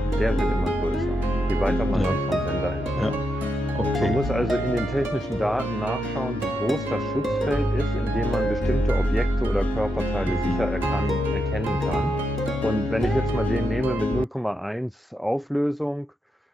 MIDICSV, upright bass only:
0, 0, Header, 1, 2, 480
1, 0, Start_track
1, 0, Tempo, 548446
1, 1785, Time_signature, 4, 2, 24, 8
1, 12463, End_track
2, 0, Start_track
2, 0, Title_t, "Upright bass"
2, 0, Program_c, 0, 32
2, 0, Note_on_c, 0, 29, 104
2, 552, Note_off_c, 0, 29, 0
2, 585, Note_on_c, 0, 29, 96
2, 806, Note_off_c, 0, 29, 0
2, 831, Note_on_c, 0, 29, 102
2, 1753, Note_off_c, 0, 29, 0
2, 1779, Note_on_c, 0, 37, 98
2, 2467, Note_off_c, 0, 37, 0
2, 2503, Note_on_c, 0, 37, 90
2, 2725, Note_off_c, 0, 37, 0
2, 2742, Note_on_c, 0, 37, 97
2, 3668, Note_off_c, 0, 37, 0
2, 3701, Note_on_c, 0, 34, 105
2, 4388, Note_off_c, 0, 34, 0
2, 4425, Note_on_c, 0, 34, 81
2, 4645, Note_off_c, 0, 34, 0
2, 4664, Note_on_c, 0, 34, 93
2, 5589, Note_off_c, 0, 34, 0
2, 5622, Note_on_c, 0, 32, 90
2, 6308, Note_off_c, 0, 32, 0
2, 6343, Note_on_c, 0, 32, 87
2, 6564, Note_off_c, 0, 32, 0
2, 6589, Note_on_c, 0, 32, 100
2, 7512, Note_off_c, 0, 32, 0
2, 7539, Note_on_c, 0, 29, 112
2, 8227, Note_off_c, 0, 29, 0
2, 8264, Note_on_c, 0, 29, 92
2, 8485, Note_off_c, 0, 29, 0
2, 8505, Note_on_c, 0, 29, 93
2, 9430, Note_off_c, 0, 29, 0
2, 9468, Note_on_c, 0, 37, 114
2, 10152, Note_off_c, 0, 37, 0
2, 10184, Note_on_c, 0, 37, 92
2, 10406, Note_off_c, 0, 37, 0
2, 10427, Note_on_c, 0, 37, 88
2, 11352, Note_off_c, 0, 37, 0
2, 11389, Note_on_c, 0, 32, 105
2, 12074, Note_off_c, 0, 32, 0
2, 12114, Note_on_c, 0, 32, 80
2, 12332, Note_off_c, 0, 32, 0
2, 12349, Note_on_c, 0, 32, 95
2, 12463, Note_off_c, 0, 32, 0
2, 12463, End_track
0, 0, End_of_file